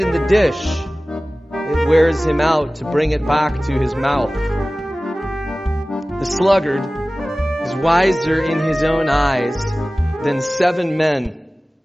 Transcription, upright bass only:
0.00 0.41 C2 loud
0.42 0.61 F2 medium
0.65 0.84 D#2 medium
0.86 1.31 D#2 loud
1.31 1.57 A#1 loud
1.74 2.18 D#2 loud
2.18 2.44 C2 loud
2.61 2.87 A#1 loud
3.04 3.31 A#1 medium
3.49 3.90 C2 loud
3.91 4.11 A#1 medium
4.13 4.33 G1 medium
4.35 4.61 G1 loud
4.79 4.92 D2 loud
5.22 5.49 G1 medium
5.66 5.79 D2 loud
6.09 6.35 G1 loud
6.52 6.65 D2 loud
6.95 7.22 G1 loud
7.38 7.51 D2 medium
7.82 8.08 F1 medium
8.25 8.38 C2 loud
8.69 8.95 F1 loud
9.12 9.25 G1 loud
9.55 9.80 G#1 loud
9.98 10.10 D#2 loud

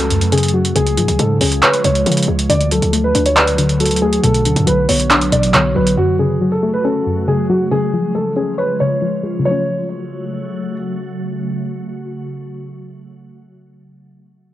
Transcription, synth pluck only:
0.00 0.31 C#3 medium
0.00 0.52 F#3 medium
0.00 0.76 A3 medium
0.00 0.76 C#4 loud
0.11 0.76 F#2 medium
0.33 0.74 C#3 medium
0.53 0.75 F#3 medium
0.75 1.83 C#3 medium
0.97 2.05 F3 medium
1.19 2.27 G#3 medium
1.41 2.50 C#4 medium
1.62 2.50 C#5 loud
1.84 2.50 C#3 medium
2.06 2.50 F3 medium
2.28 2.50 G#3 medium
2.49 3.57 D3 loud
2.71 3.79 F#3 medium
2.93 4.01 A3 loud
3.15 4.24 D4 medium
3.37 4.24 D5 loud
3.58 4.23 D3 medium
3.80 4.24 F#3 medium
4.02 4.24 A3 medium
4.24 5.31 B2 medium
4.46 5.53 D3 medium
4.66 5.74 F#3 medium
4.89 5.97 B3 medium
5.10 5.97 D4 loud
5.32 5.97 B2 medium
5.54 5.98 D3 medium
5.75 5.97 F#3 medium
5.97 7.05 F#2 medium
6.19 7.26 C#3 medium
6.41 7.48 F#3 medium
6.63 7.71 A3 medium
6.85 7.71 C#4 loud
7.06 7.71 F#2 medium
7.27 7.70 C#3 medium
7.50 7.71 F#3 medium
7.71 8.80 C#3 loud
7.93 9.00 F3 medium
8.15 9.22 G#3 medium
8.36 9.45 C#4 medium
8.58 9.45 C#5 loud
8.81 9.38 C#3 medium
9.02 9.45 F3 medium
9.23 9.45 G#3 medium
9.39 13.34 C#3 medium
9.43 13.38 F#3 medium
9.43 13.42 A3 medium
9.51 13.46 C#4 medium

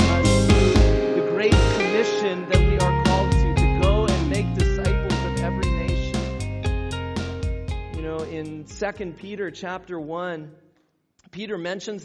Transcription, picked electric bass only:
0.00 0.20 F1 loud
0.25 0.46 G#1 loud
0.50 0.68 G#1 loud
0.75 0.93 G#1 loud
1.52 1.70 G#1 loud
2.55 2.76 C#2 medium
2.80 3.01 C#2 medium
3.06 3.27 C#2 loud
3.32 3.53 C#2 medium
3.57 3.78 C#2 loud
3.83 4.04 C#2 medium
4.09 4.30 C#2 medium
4.34 4.60 A#1 medium
4.60 4.81 C2 medium
4.86 5.07 C2 medium
5.11 5.32 C2 loud
5.36 5.58 C2 medium
5.62 5.83 C2 medium
5.88 6.09 C2 medium
6.14 6.35 C2 medium
6.39 6.60 G1 medium
6.66 6.86 F1 medium
6.90 7.12 F1 medium
7.16 7.37 F1 medium
7.43 7.63 F1 medium
7.68 7.89 F1 medium
7.94 8.15 F1 medium
8.19 8.45 F1 medium
8.45 8.87 G#1 medium
8.96 9.17 G#1 medium
9.21 9.42 G#1 medium
9.48 9.68 G#1 medium
9.73 9.94 G#1 medium
9.98 10.19 G#1 medium
10.25 10.45 G#1 medium
10.49 10.70 G1 medium

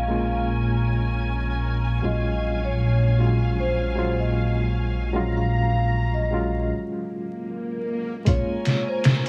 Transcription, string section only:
0.00 6.66 C#4 medium
0.00 1.98 A#4 medium
0.00 5.10 G#5 medium
2.03 6.67 F#3 medium
2.03 6.67 F5 medium
5.14 6.68 A#5 medium
8.27 9.28 C#4 medium
8.27 9.28 A#4 medium
8.27 9.28 G#5 medium

